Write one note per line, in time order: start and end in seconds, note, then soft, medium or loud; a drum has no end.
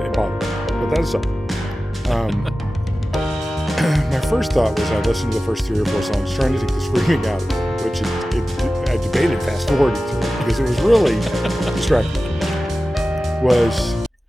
0.00 0.67 A#3 soft
0.00 0.15 D4 medium
0.00 0.69 F4 medium
0.00 1.46 A4 soft
0.00 0.13 A#4 medium
0.00 0.14 C5 medium
0.00 3.15 D5 medium
0.13 0.37 G1 medium
0.13 0.40 D4 medium
0.13 0.40 A#4 medium
0.13 kick medium
0.41 0.64 G1 medium
0.41 0.49 D4 soft
0.41 0.47 A#4 medium
0.41 snare medium
0.41 clap medium
0.67 0.91 G1 medium
0.67 1.46 G3 soft
0.67 1.46 A#3 soft
0.67 2.56 D4 soft
0.67 1.47 F4 soft
0.67 2.55 A#4 medium
0.67 kick medium
0.96 1.18 G1 medium
0.96 kick loud
1.23 1.46 G1 medium
1.23 kick medium
1.50 1.73 G1 medium
1.50 snare medium
1.50 clap medium
1.79 2.00 G1 medium
1.93 snare soft
2.05 2.27 G1 medium
2.05 kick medium
2.05 snare soft
2.32 2.55 A1 medium
2.32 high tom medium
2.60 2.82 G1 medium
2.60 mid tom medium
2.75 mid tom medium
2.87 3.10 G1 medium
2.87 floor tom medium
3.03 floor tom medium
3.13 3.37 D#2 loud
3.13 3.92 D#3 medium
3.13 3.58 D#4 medium
3.13 3.58 G4 medium
3.13 3.59 A#4 loud
3.13 kick loud
3.13 crash medium
3.30 closed hi-hat soft
3.42 closed hi-hat medium
3.57 3.79 D#2 medium
3.57 closed hi-hat soft
3.68 4.12 D#4 medium
3.68 4.13 G4 medium
3.68 4.13 A#4 medium
3.68 snare medium
3.68 clap medium
3.84 closed hi-hat soft
3.95 4.18 D#2 medium
3.95 kick medium
3.95 closed hi-hat medium
4.11 snare soft
4.11 closed hi-hat soft
4.21 4.46 D#2 medium
4.21 4.67 D#4 medium
4.21 4.67 G4 medium
4.21 4.67 A#4 medium
4.21 kick medium
4.21 closed hi-hat medium
4.50 4.73 D#2 medium
4.50 kick medium
4.50 closed hi-hat medium
4.65 closed hi-hat soft
4.77 5.00 D#2 medium
4.77 5.05 D#4 medium
4.77 5.05 G4 medium
4.77 5.04 A#4 medium
4.77 snare medium
4.77 clap medium
5.04 5.49 F#1 medium
5.04 5.71 C#4 medium
5.04 5.71 F#4 medium
5.04 5.72 A#4 medium
5.04 kick medium
5.04 closed hi-hat medium
5.20 closed hi-hat soft
5.32 closed hi-hat medium
5.59 kick medium
5.59 closed hi-hat medium
5.75 5.97 F#1 medium
5.75 closed hi-hat soft
5.85 6.30 C#4 medium
5.85 6.31 F#4 medium
5.85 6.31 C#5 medium
5.85 snare medium
5.85 clap medium
6.02 closed hi-hat soft
6.13 6.36 F#1 medium
6.13 kick medium
6.13 closed hi-hat medium
6.30 snare soft
6.30 closed hi-hat soft
6.41 6.64 F#1 medium
6.41 6.85 C#4 medium
6.41 6.86 F#4 medium
6.41 6.86 G#4 medium
6.41 kick medium
6.41 closed hi-hat medium
6.57 closed hi-hat soft
6.68 6.91 F#1 medium
6.68 kick medium
6.68 closed hi-hat medium
6.84 closed hi-hat soft
6.95 7.19 F#1 medium
6.95 7.40 C#4 medium
6.95 7.40 F#4 medium
6.95 7.41 A#4 medium
6.95 snare loud
6.95 clap medium
7.23 7.46 F#1 medium
7.23 closed hi-hat medium
7.39 closed hi-hat soft
7.49 7.73 F1 loud
7.49 7.94 C4 loud
7.49 7.94 F4 medium
7.49 7.95 A4 loud
7.49 kick loud
7.49 closed hi-hat medium
7.78 closed hi-hat medium
7.93 8.15 F1 medium
7.93 closed hi-hat soft
8.03 8.49 C4 medium
8.03 8.49 F4 medium
8.03 8.50 A4 medium
8.03 snare medium
8.03 clap medium
8.32 8.54 F1 medium
8.32 kick medium
8.32 closed hi-hat medium
8.47 snare soft
8.47 closed hi-hat medium
8.57 8.82 F1 medium
8.57 9.03 C4 medium
8.57 9.03 F4 medium
8.57 9.04 C5 medium
8.57 kick medium
8.57 closed hi-hat medium
8.75 closed hi-hat soft
8.86 9.09 F1 medium
8.86 kick medium
8.86 closed hi-hat medium
9.02 closed hi-hat soft
9.13 9.36 F1 medium
9.13 9.58 C4 medium
9.13 9.58 F4 medium
9.13 9.59 A4 medium
9.13 snare medium
9.13 clap medium
9.40 9.64 F1 medium
9.40 open hi-hat medium
9.56 closed hi-hat soft
9.67 9.91 A#1 loud
9.67 10.46 A#2 medium
9.67 10.12 D4 loud
9.67 10.13 G#4 loud
9.67 10.13 A#4 loud
9.67 kick loud
9.67 closed hi-hat medium
9.95 closed hi-hat medium
10.11 10.34 A#1 medium
10.11 closed hi-hat soft
10.22 10.67 D4 medium
10.22 10.67 G#4 medium
10.22 10.68 A#4 medium
10.22 snare medium
10.22 clap medium
10.50 10.73 A#1 medium
10.50 kick medium
10.50 closed hi-hat medium
10.66 closed hi-hat soft
10.77 11.00 A#1 loud
10.77 11.22 D4 medium
10.77 11.22 G#4 medium
10.77 11.23 C5 medium
10.77 kick medium
10.77 snare medium
10.94 snare medium
11.05 11.28 A#1 medium
11.05 snare medium
11.21 snare medium
11.32 11.55 A#1 loud
11.32 11.60 D4 medium
11.32 11.59 F4 medium
11.32 11.77 G#4 medium
11.32 11.57 A#4 medium
11.32 11.60 C5 medium
11.32 snare medium
11.49 snare medium
11.59 11.82 A#1 medium
11.59 12.15 D4 medium
11.59 12.43 A#4 medium
11.59 snare medium
11.76 snare medium
11.87 12.10 D#2 medium
11.87 kick loud
11.87 crash medium
12.15 12.52 F3 medium
12.15 12.52 G3 soft
12.15 12.53 D4 medium
12.15 kick medium
12.15 closed hi-hat medium
12.30 12.40 D#2 medium
12.41 12.64 D#2 medium
12.41 12.93 G4 medium
12.41 12.97 D5 medium
12.41 snare medium
12.41 clap medium
12.41 closed hi-hat medium
12.69 12.91 D#2 medium
12.69 closed hi-hat medium
12.95 13.19 D#2 medium
12.95 13.47 G4 medium
12.95 13.51 D#5 loud
12.95 kick medium
12.95 closed hi-hat medium
13.24 13.46 D#2 medium
13.24 closed hi-hat medium
13.50 13.73 D#2 medium
13.50 13.58 G4 medium
13.50 13.56 D5 medium
13.50 snare loud
13.50 clap medium
13.50 closed hi-hat medium
13.77 14.06 A#1 loud
13.77 14.06 F3 medium
13.77 14.06 A#3 soft
13.77 14.06 D4 medium
13.77 14.06 F4 medium
13.77 14.06 D5 medium
13.77 kick loud
13.77 open hi-hat medium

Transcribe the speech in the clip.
it bothered me. But that aside, um, my first thought was I listened to the first three or four songs, trying to take the screaming out of it, which it, it I debated fast forwarding through because it was really distracting for me. Was